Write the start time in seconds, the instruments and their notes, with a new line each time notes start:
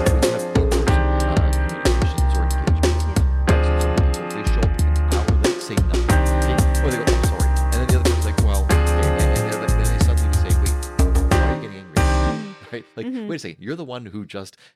Already playing: grand piano F3 C4 D4 G#4, analog synth pad G#4 D5 F5 C6
0.06 808-style bass C2, kick, cross-stick, shaker
0.23 marimba C5, cross-stick, snare, closed hi-hat, shaker
0.39 shaker
0.55 808-style bass A#1, marimba G#4, kick, high timbale
0.72 snare, high timbale, shaker
0.87 808-style bass C2, grand piano D#3 C4 D4 G4, kick, closed hi-hat
1.20 closed hi-hat
1.37 808-style bass C2, kick
1.53 closed hi-hat
1.69 closed hi-hat
1.85 808-style bass A#1, cross-stick, snare, closed hi-hat
2.02 kick
2.18 808-style bass C2, closed hi-hat
2.35 closed hi-hat
2.51 closed hi-hat
2.67 808-style bass D#2, kick
2.83 cross-stick, snare, closed hi-hat
3.00 closed hi-hat
3.16 808-style bass C2, kick, closed hi-hat
3.48 808-style bass D2, grand piano F3 C4 D4 G#4, kick, closed hi-hat
3.81 closed hi-hat
3.98 808-style bass C2, kick
4.14 closed hi-hat
4.30 closed hi-hat
4.47 808-style bass G#1, closed hi-hat
4.63 kick
4.79 808-style bass D2, closed hi-hat
4.96 closed hi-hat
5.12 snare, closed hi-hat
5.28 808-style bass C2, kick
5.44 cross-stick, snare, closed hi-hat
5.61 closed hi-hat
5.77 808-style bass A#1, kick, closed hi-hat
5.94 snare
6.08 808-style bass C2, grand piano D#3 C4 D4 G4, kick, closed hi-hat, shaker
6.26 shaker
6.42 closed hi-hat, shaker
6.58 808-style bass C2, kick, shaker
6.75 closed hi-hat, shaker
6.91 closed hi-hat, shaker
7.07 808-style bass A#1, cross-stick, snare, closed hi-hat
7.24 kick, shaker
7.40 808-style bass C2, closed hi-hat, shaker
7.56 closed hi-hat, shaker
7.72 closed hi-hat, shaker
7.89 808-style bass D#2, kick, shaker
8.05 cross-stick, snare, closed hi-hat, shaker
8.22 closed hi-hat, shaker
8.38 808-style bass C2, kick, closed hi-hat, shaker
8.54 shaker
8.69 808-style bass D2, grand piano F3 C4 D4 G#4, kick, closed hi-hat, high tom, shaker
8.87 closed hi-hat, shaker
9.03 closed hi-hat, high tom, shaker
9.19 808-style bass C2, high tom, shaker
9.36 closed hi-hat, mid tom, shaker
9.52 closed hi-hat, shaker
9.68 808-style bass G#1, closed hi-hat, mid tom, shaker
9.85 mid tom, shaker
10.01 808-style bass D2, kick, closed hi-hat, mid tom, shaker
10.17 closed hi-hat, shaker
10.33 closed hi-hat, mid tom, shaker
10.50 808-style bass C2, mid tom, shaker
10.66 closed hi-hat, floor tom, shaker
10.83 closed hi-hat, shaker
10.99 808-style bass A#1, closed hi-hat, floor tom, high timbale, shaker
11.15 floor tom, high timbale, shaker
11.31 808-style bass C2, grand piano D#3 C4 D4 G4, kick, snare, shaker
11.97 808-style bass C2, grand piano D#3 C4 D4 G4, kick, crash, shaker